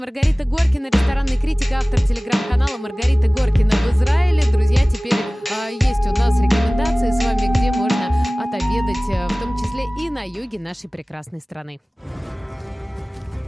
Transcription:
0.23 F1 G#4, kick, closed hi-hat
0.58 C2, closed hi-hat
0.93 C2, snare, closed hi-hat
1.12 F1
1.27 F1, closed hi-hat
1.62 closed hi-hat
1.81 closed hi-hat
1.97 kick, closed hi-hat
2.16 closed hi-hat
2.32 snare, closed hi-hat
2.51 C2
2.67 closed hi-hat
3.02 C#2, closed hi-hat
3.37 G#1, closed hi-hat
3.56 kick
3.71 A#1, snare, closed hi-hat
3.91 C#2
4.07 C#2, closed hi-hat
4.42 closed hi-hat
4.76 kick, closed hi-hat
4.94 closed hi-hat
5.11 snare, closed hi-hat
5.46 open hi-hat
5.81 E1 B3 G#5, kick, closed hi-hat
6.16 B1, closed hi-hat
6.50 C#2 F5, snare, closed hi-hat
6.70 E1
6.85 E1, closed hi-hat
7.20 G5, closed hi-hat
7.38 closed hi-hat
7.55 kick, closed hi-hat
7.73 closed hi-hat
7.90 G#5, snare, closed hi-hat
8.09 C#2
8.25 closed hi-hat
8.60 G#1 A#5, closed hi-hat
8.94 D#1 B5, closed hi-hat
9.13 kick
9.29 F#1, snare, closed hi-hat
9.48 G#1
9.64 G#1, kick, closed hi-hat
9.99 closed hi-hat
10.34 snare, closed hi-hat
10.54 G#1
10.69 snare, closed hi-hat
11.04 open hi-hat
11.23 G#1

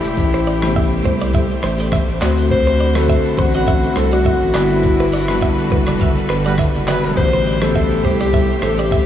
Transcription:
Already playing: A3 E4 G4 C5
0.04 E1, shaker
0.17 A1, kick, shaker
0.33 C5, shaker
0.46 D5, shaker
0.62 C3 A3 B3 G4, cross-stick, shaker
0.75 E5, kick, shaker
0.92 shaker
1.04 C2 C5, kick, shaker
1.20 D5, shaker
1.33 E5, kick, shaker
1.50 shaker
1.63 A1 C5, cross-stick, shaker
1.79 D5, shaker
1.92 E5, kick, cross-stick, shaker
2.08 A1, shaker
2.21 D2 D3 A3 C4 E4 F#4 D5, cross-stick, clap, shaker
2.38 C5, shaker
2.50 C5, kick, shaker
2.66 C5, shaker
2.79 D5, shaker
2.95 D3 A3 C4 F#4 A4, cross-stick, shaker
3.08 E5, kick, shaker
3.25 shaker
3.37 A1 F#4 C5, kick, shaker
3.53 F#4 D5, shaker
3.67 E5, kick, shaker
3.83 shaker
3.96 C2 A4 C5, cross-stick, shaker
4.11 F#4 D5, shaker
4.25 E5, kick, shaker
4.41 A1, shaker
4.54 G1 D3 G3 B3 D4 E4 F#4 A4 B4 D5, cross-stick, clap, shaker
4.70 shaker
4.83 kick, shaker
4.99 B4, shaker
5.12 D5, open hi-hat, shaker
5.28 D3 G3 B3 F#4, cross-stick, shaker
5.41 E5, kick, shaker
5.58 shaker
5.70 F#1 B4, kick, shaker
5.86 D5, cross-stick, shaker
5.99 E5, kick, shaker
6.16 shaker
6.29 G1 B4, cross-stick, shaker
6.44 G3 B3 F#4 B4 D5, shaker
6.58 E5, kick, cross-stick, shaker
6.74 F#1, shaker
6.87 D3 G3 B3 E4 F#4 B4 D5, cross-stick, clap, shaker
7.03 E1 B4, shaker
7.16 A1 B2 C3 A3 G4 C5, kick, shaker
7.32 C5, shaker
7.46 D5, shaker
7.61 C3 A3 B3 G4 A4, cross-stick, shaker
7.75 E5, kick, shaker
7.91 shaker
8.03 C2 G4 C5, kick, shaker
8.20 G4 D5, shaker
8.33 E5, kick, shaker
8.50 shaker
8.62 A1 A4 C5, cross-stick, shaker
8.78 G4 D5, shaker
8.91 E5, kick, shaker

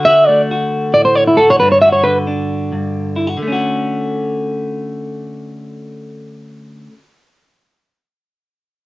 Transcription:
Already playing: D3
0.05 F#4 E5
0.27 A3 D5
0.51 F#4
0.94 A2 D5
1.05 C5
1.16 C#5
1.28 E4
1.37 F#4 A4
1.50 C#5
1.60 G2 D4 B4
1.72 C#5
1.82 F#4 E5
1.92 C#5
2.04 D3 B4
2.27 D4
2.72 G2
3.16 E4
3.27 F#4
3.37 D3
3.43 A3
3.48 C#4
3.52 F#4

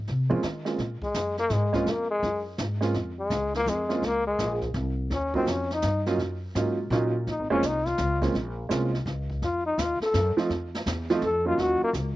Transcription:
0.08 C3, snare
0.29 F3 G#3 A#3 C4 C#4 F4
0.43 D#3, snare
0.65 G#3 A#3 C4 C#4 F4, snare
0.78 A#2, brush sweep, kick, snare
1.02 G#3, muted upright bass stroke, kick
1.14 F#2, kick, snare, hi-hat pedal
1.37 A#3, snare
1.50 G#2 G#3, kick, snare, hi-hat pedal
1.73 G#3 A#3 C4 C#4 F4, kick, snare
1.86 F2, brush sweep, snare
1.90 A#3
2.11 G#3
2.22 F#2, kick, snare
2.58 G#2, kick, snare, hi-hat pedal
2.81 G#3 A#3 C4 C#4 F4, snare
2.94 F2, brush sweep, kick, snare
3.19 G#3
3.30 C#2, kick, snare, hi-hat pedal
3.54 A#3, snare
3.66 F2 G#3, kick, snare, hi-hat pedal
3.89 G#3 A#3 C4 C#4 F4, snare
4.02 C#2 A#3, brush sweep, kick, snare
4.27 G#3
4.38 A#1, kick, snare, hi-hat pedal
4.62 kick, snare
4.74 C2, kick, snare
5.10 D#2 C#4, brush sweep, kick, snare
5.34 F#3 A#3 C4 C#4 D#4 F4, kick
5.46 F2, kick, snare, hi-hat pedal
5.51 C#4
5.71 D#4, snare
5.82 G2, kick, snare, hi-hat pedal
6.06 F#3 A#3 C#4 D#4 F4, snare
6.18 F#2, brush sweep, kick, snare
6.55 G#2 F#3 A#3 C#4 D#4 F4, kick, snare, hi-hat pedal
6.90 A#2 F#3 A#3 C#4 D#4 F4, kick, snare
7.27 A#1 D#4, brush sweep, kick, snare
7.39 G#1
7.50 F1 G#3 A#3 C4 C#4 F4
7.63 C2 D#4, kick, snare, hi-hat pedal
7.86 F4, kick, snare
7.98 C#2, snare, hi-hat pedal
8.22 G#3 A#3 C4 C#4 F4, kick, snare
8.34 A#1, brush sweep, kick, snare
8.69 C2 G#3 A#3 C4 C#4 F4, kick, snare, hi-hat pedal
8.95 snare
9.06 C#2, kick, snare
9.30 kick
9.42 F2 F4, brush sweep, kick, snare
9.66 D#4
9.78 D#2 F4, kick, snare, hi-hat pedal
10.00 A4, muted upright bass stroke, snare
10.14 F#2, kick, snare, hi-hat pedal
10.37 F3 A3 C4 D#4 F4, muted upright bass stroke, snare
10.50 F2, brush sweep, kick, snare
10.75 snare
10.86 E2, kick, snare, hi-hat pedal
11.10 F3 A3 C4 D#4 F4, snare
11.22 F2 A4, kick, snare
11.45 F#3 A#3 C#4 D#4 F4
11.58 D#2 F#4, brush sweep, kick, snare
11.82 A#3, muted upright bass stroke
11.93 C#2, kick, snare, hi-hat pedal

